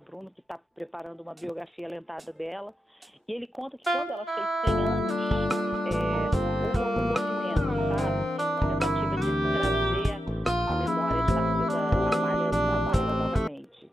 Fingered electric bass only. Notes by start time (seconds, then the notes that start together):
4.67 G1
5.31 G1
5.72 muted fingered electric bass stroke
5.91 A1
6.33 G1
6.96 A1
7.57 G1
8.62 G1
9.22 D2
9.63 A#1
10.28 A1
10.47 A#1
10.69 D#2
11.11 A#1
11.28 A1
11.92 A1
12.34 muted fingered electric bass stroke
12.52 A#1
12.94 A1